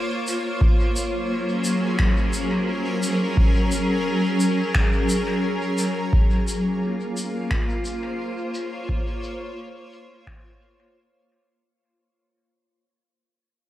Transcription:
Already playing: A#3 F4 C5 C#5
0.27 shaker
0.61 F#3, kick
0.82 C#4
0.94 G#4, shaker
1.38 A#4
1.64 shaker
1.99 finger snap, kick
2.33 shaker
3.03 shaker
3.37 kick
3.72 shaker
4.40 shaker
4.75 finger snap, kick
5.09 shaker
5.78 shaker
6.13 A#3, kick
6.23 F4
6.48 shaker
7.17 C5, shaker
7.51 finger snap, kick
7.81 C#5, shaker
8.54 shaker
8.89 kick
9.23 shaker
9.93 shaker
10.27 finger snap, kick
10.61 shaker
11.31 shaker

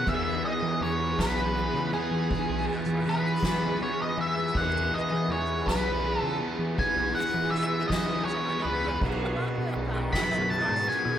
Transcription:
Already playing: B2 F#3 B3
0.06 E2 E3 E4 G#4 B4 E5, kick, crash
0.44 D#5, ride
0.61 E3 F#3
0.81 E2 E3 C#5, ride
1.18 B1 B3 B4, kick, snare, ride
1.23 B3
1.56 E3, ride
1.73 C#3
1.85 B3
1.93 B3 G#4, ride
2.11 E3
2.30 E3, kick, ride
2.46 B1 B2
2.68 ride
2.86 E3
3.05 E3, ride
3.09 F#3 B4
3.42 E3 B3, kick, snare, ride
3.72 B3
3.80 E3 C#5, ride
4.02 D#5
4.17 E3 B3 E5, ride
4.35 B3
4.55 E2 E3 F#5, kick, crash
4.93 D#5, ride
4.97 B2
5.10 E3
5.28 E2 E3 C#5, ride
5.59 F#3
5.66 B1 B3 B4, kick, snare, ride
6.03 E3, ride
6.19 C#3 B3 A4
6.40 B3, ride
6.59 E3
6.77 E3 G#5, kick, ride
6.83 B3
6.96 B1
7.15 F#5, ride
7.34 E3
7.45 B2
7.50 E3 E5, ride
7.88 E3 B3 D#5, kick, snare, ride
8.07 F#3
8.25 E3 C#5, ride
8.62 C#2 B3 B4, ride
8.70 B3
9.00 B1 B2 D#3 B3 F#4, kick, crash
9.32 B3
9.39 ride
9.58 B2
9.75 B1 D#3, ride
9.95 B2
10.13 F#2 B3 B5, kick, snare, ride
10.50 D#3 A5, ride
10.58 F#3
10.68 G#2
10.87 B3 G#5, ride
11.05 B2

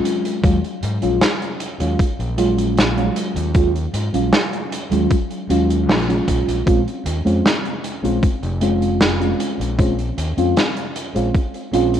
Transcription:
Already playing: F#3 G#3 C#4 F4
0.05 closed hi-hat
0.25 closed hi-hat
0.43 D#2 F#3 G#3 C#4 F4, kick, closed hi-hat
0.64 closed hi-hat
0.83 G#2, closed hi-hat
1.02 A#1 F#3 G#3 C#4 F4, closed hi-hat
1.21 snare, closed hi-hat
1.42 closed hi-hat
1.60 closed hi-hat
1.79 D#2 F#3 G#3 C#4 F4, closed hi-hat
1.99 muted fingered electric bass stroke, kick, closed hi-hat
2.19 A#1, closed hi-hat
2.37 F#3 G#3 C#4 F4, closed hi-hat
2.58 closed hi-hat
2.77 snare, closed hi-hat
2.96 F#3 G#3 C#4 F4, closed hi-hat
3.16 closed hi-hat
3.36 D#2, closed hi-hat
3.54 F#3 G#3 C#4 F4, kick, closed hi-hat
3.76 closed hi-hat
3.94 G#2, closed hi-hat
4.13 A#1 F#3 G#3 C#4 F4, closed hi-hat
4.33 snare, closed hi-hat
4.53 closed hi-hat
4.72 closed hi-hat
4.91 D#2 F#3 G#3 C#4 F4, closed hi-hat
5.11 kick, closed hi-hat
5.31 closed hi-hat
5.49 D#2 F#3 G#3 C#4 F4, closed hi-hat
5.70 closed hi-hat
5.89 A#1, snare, closed hi-hat
6.08 F#3 G#3 C#4 F4, closed hi-hat
6.28 A#1, kick, closed hi-hat
6.48 A#1, closed hi-hat
6.66 A#1 G#3 C4 C#4 F4, kick, closed hi-hat
6.88 closed hi-hat
7.06 D#2, closed hi-hat
7.25 F2 G#3 C4 C#4 F4, closed hi-hat
7.46 snare, closed hi-hat
7.65 closed hi-hat
7.84 closed hi-hat
8.03 A#1 G#3 C4 C#4 F4, closed hi-hat
8.23 muted fingered electric bass stroke, kick, closed hi-hat
8.43 F1, closed hi-hat
8.61 G#3 C4 C#4 F4, closed hi-hat
8.82 closed hi-hat
9.01 snare, closed hi-hat
9.20 G#3 C4 C#4 F4, closed hi-hat
9.40 closed hi-hat
9.60 A#1, closed hi-hat
9.78 G#3 C4 C#4 F4, kick, closed hi-hat
9.99 closed hi-hat
10.18 D#2, closed hi-hat
10.37 F2 G#3 C4 C#4 F4, closed hi-hat
10.57 snare, closed hi-hat
10.77 closed hi-hat
10.96 closed hi-hat
11.14 A#1 G#3 C4 C#4 F4, closed hi-hat
11.34 kick, closed hi-hat
11.54 closed hi-hat
11.72 A#1 G#3 C4 C#4 F4, closed hi-hat
11.94 closed hi-hat

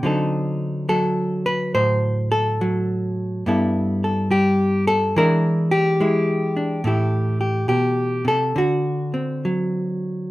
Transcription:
0.03 D3 F#3 C4 D#4 A4
0.89 F#3 A4
1.46 B4
1.75 A2 C5
2.32 A4
2.61 F#3
3.46 G2 G3 B3 E4 A4
4.04 A4
4.31 G3 G4
4.87 A4
5.16 E3 G#3 D4 E4 A#4
5.71 G4
6.00 G#3 E4
6.57 D4
6.84 A2 A3 E4 G4
7.41 G4
7.68 B2 G4
8.25 C3 A4
8.56 D3 F#4
9.14 C4
9.45 F#3

